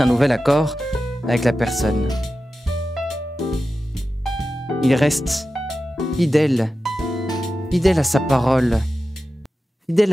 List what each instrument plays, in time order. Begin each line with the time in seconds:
0.07 upright bass G1, grand piano F5, kick, open hi-hat
0.38 grand piano E5
0.50 grand piano D5, closed hi-hat
0.79 grand piano C5, open hi-hat
0.92 upright bass B1, grand piano B4, kick, open hi-hat
1.23 grand piano A3 B3 E4 F4
1.37 closed hi-hat
1.66 grand piano F#5, open hi-hat
1.79 upright bass B1, grand piano D3 A3 B3 F#4, kick, open hi-hat
2.09 grand piano E5, snare
2.22 upright bass B2, closed hi-hat
2.53 open hi-hat
2.66 upright bass E2, grand piano D5, kick, open hi-hat
2.97 grand piano E5
3.10 grand piano D5, closed hi-hat
3.39 grand piano E3 A3 C4 G4, open hi-hat
3.52 upright bass A1, kick, open hi-hat
3.95 upright bass G1, closed hi-hat
4.26 grand piano G5, open hi-hat
4.39 upright bass E1, kick, open hi-hat
4.69 grand piano E3 A3 C4 G4 F#5
4.83 closed hi-hat
5.10 upright bass C#2
5.26 upright bass D2, grand piano E5, kick, open hi-hat
5.55 grand piano F#5
5.69 grand piano E5, closed hi-hat
5.98 grand piano E3 B3 C4 F#4, muted upright bass stroke, open hi-hat
6.13 upright bass A2, kick, open hi-hat
6.56 closed hi-hat
6.85 grand piano B5, open hi-hat
6.99 upright bass G2, grand piano A3 B3 E4 F4, kick, open hi-hat
7.28 grand piano A5, snare
7.43 closed hi-hat
7.71 upright bass B2, open hi-hat
7.85 upright bass E2, grand piano G#5, kick, open hi-hat
8.14 grand piano E3 G#3 D4 F4 A5
8.28 upright bass C#2, grand piano G#5, closed hi-hat
8.58 open hi-hat
8.72 upright bass D2, kick, open hi-hat
9.16 closed hi-hat